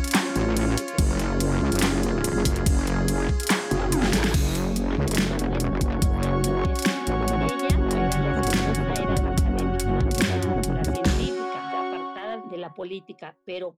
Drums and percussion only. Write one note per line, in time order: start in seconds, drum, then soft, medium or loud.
0.04 closed hi-hat medium
0.08 closed hi-hat medium
0.11 snare loud
0.11 clap medium
0.11 closed hi-hat medium
0.15 closed hi-hat medium
0.15 crash medium
0.36 closed hi-hat medium
0.57 closed hi-hat medium
0.57 crash medium
0.78 open hi-hat loud
0.88 closed hi-hat soft
0.98 kick loud
0.98 closed hi-hat medium
0.98 crash medium
1.19 closed hi-hat medium
1.40 closed hi-hat medium
1.40 crash soft
1.72 closed hi-hat medium
1.75 closed hi-hat medium
1.79 snare loud
1.79 clap medium
1.79 closed hi-hat medium
1.82 closed hi-hat medium
1.82 crash medium
2.03 closed hi-hat medium
2.24 closed hi-hat medium
2.24 crash medium
2.45 kick medium
2.45 open hi-hat loud
2.56 closed hi-hat soft
2.66 kick loud
2.66 closed hi-hat medium
2.66 crash medium
2.87 closed hi-hat medium
3.08 closed hi-hat medium
3.08 crash soft
3.29 kick medium
3.40 closed hi-hat medium
3.43 closed hi-hat medium
3.47 snare loud
3.47 clap medium
3.47 closed hi-hat medium
3.50 closed hi-hat medium
3.50 crash medium
3.71 closed hi-hat medium
3.92 closed hi-hat medium
3.92 high tom medium
3.92 crash soft
4.03 snare medium
4.13 snare medium
4.13 open hi-hat loud
4.24 snare medium
4.24 closed hi-hat soft
4.34 kick loud
4.34 closed hi-hat medium
4.34 crash medium
4.55 closed hi-hat medium
4.76 closed hi-hat medium
5.08 closed hi-hat medium
5.11 closed hi-hat medium
5.15 snare loud
5.15 closed hi-hat medium
5.18 closed hi-hat medium
5.39 closed hi-hat medium
5.60 closed hi-hat medium
5.81 kick medium
5.81 closed hi-hat medium
6.02 kick loud
6.02 closed hi-hat medium
6.23 closed hi-hat soft
6.44 closed hi-hat medium
6.65 kick medium
6.75 closed hi-hat soft
6.79 closed hi-hat medium
6.82 snare loud
6.82 closed hi-hat medium
6.86 closed hi-hat medium
7.07 closed hi-hat medium
7.28 closed hi-hat medium
7.49 closed hi-hat medium
7.59 closed hi-hat soft
7.70 kick loud
7.70 closed hi-hat medium
7.91 closed hi-hat soft
8.12 closed hi-hat medium
8.43 closed hi-hat soft
8.47 closed hi-hat medium
8.50 snare loud
8.50 closed hi-hat medium
8.54 closed hi-hat medium
8.75 closed hi-hat medium
8.96 closed hi-hat medium
9.17 kick medium
9.17 closed hi-hat medium
9.38 kick loud
9.38 closed hi-hat medium
9.59 closed hi-hat soft
9.80 closed hi-hat medium
10.01 kick medium
10.11 closed hi-hat soft
10.15 closed hi-hat medium
10.18 snare loud
10.18 closed hi-hat medium
10.22 closed hi-hat medium
10.43 closed hi-hat soft
10.63 closed hi-hat medium
10.84 closed hi-hat soft
10.95 closed hi-hat soft
11.05 kick loud
11.05 snare loud
11.05 crash medium